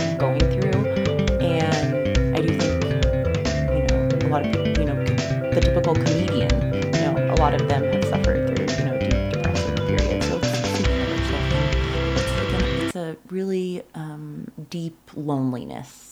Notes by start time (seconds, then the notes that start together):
Already playing: C3 E4 G4 D5 E5
0.00 E3
0.19 C3 G4 C5
0.40 C3 B4, kick, floor tom
0.62 C4 A4, mid tom
0.73 C3, floor tom
0.84 G4 C5
0.96 G3
1.06 A4 D5, floor tom, mid tom
1.19 G3
1.27 C3 C5, kick, floor tom
1.40 C3
1.49 G4 B4
1.60 G2, floor tom, mid tom
1.71 C4 E5, snare, mid tom
1.83 C3
1.93 G4 C5
2.05 G2
2.15 C3 B4, kick, floor tom
2.37 C4 A4, mid tom
2.48 G2, floor tom
2.59 G4 C5, snare
2.69 E2
2.80 A4, floor tom, mid tom
2.84 D5
2.91 C3
3.02 C3 C5, kick, floor tom
3.13 C3
3.24 E2 E4 B4
3.35 G4, floor tom, mid tom
3.45 D2 E5, snare, mid tom
3.49 C4
3.68 C2 G4 C5
3.88 C3 C5, kick, floor tom
4.10 E4 B4, mid tom
4.21 C3, floor tom
4.32 G4 D5
4.44 A3
4.53 B4, floor tom, mid tom
4.58 D5
4.65 A3
4.75 C3 D5, kick, floor tom
4.87 C3
4.97 G4 B4
5.08 B2, floor tom, mid tom
5.18 E5, snare, mid tom
5.24 E4
5.30 C3
5.41 G4 C5
5.52 B2
5.62 C3 C5, kick, floor tom
5.84 E4 B4, mid tom
5.95 B2, floor tom
6.06 G4 D5, snare
6.19 G2
6.28 B4 D5, floor tom, mid tom
6.41 C3
6.49 C3 D5, kick, floor tom
6.61 C3
6.72 G2 G4 B4
6.82 floor tom, mid tom
6.93 E3 E4 E5, snare, mid tom
7.16 C3 E4 C5
7.27 G4
7.37 C3 A3 C4 G4 B4, kick, floor tom
7.58 C4 A4, mid tom
7.70 C3, floor tom
7.81 G4 C5
7.93 G3
8.02 A4 D5, floor tom, mid tom
8.15 G3
8.24 C3 C5, kick, floor tom
8.35 C3
8.45 E4 B4
8.56 G2 G4, floor tom, mid tom
8.68 C4 E5, snare, mid tom
8.78 C3
8.90 G4 C5
9.01 G2
9.10 G2 G3 D5, kick, floor tom
9.33 F4 B4, mid tom
9.44 F2, floor tom
9.54 B4 D5, snare
9.67 D2
9.76 B4, floor tom, mid tom
9.80 B4
9.89 G2
9.97 D3 D5, kick, snare
10.11 G2
10.20 D2 A4 B4, snare
10.33 B4
10.43 B2 F4 D5, snare
10.53 snare
10.64 G2 A4 B4, snare
10.74 B4, snare
10.84 C2 C3 E3 G3 C4 E4 B4, kick, floor tom
11.07 G3 C4 E4
11.18 C2, floor tom
11.29 E3 G3 C4 E4 G4, floor tom
11.33 G4
11.39 C2
11.51 G3 C4 E4 A4 C5, floor tom, mid tom
11.61 mid tom
11.72 C2 C3 E3 G3 C4 E4 G4, kick, floor tom
11.84 floor tom
11.94 C2 G3 C4 E4 B4
12.16 E3 G3 C4 C5, snare, floor tom
12.20 E4
12.27 B1
12.37 B4, floor tom
12.41 E4
12.49 B1
12.58 C3 E3 G3 C4 E4 B4, kick, floor tom
12.71 floor tom
12.80 G3 C4 E4
12.85 E4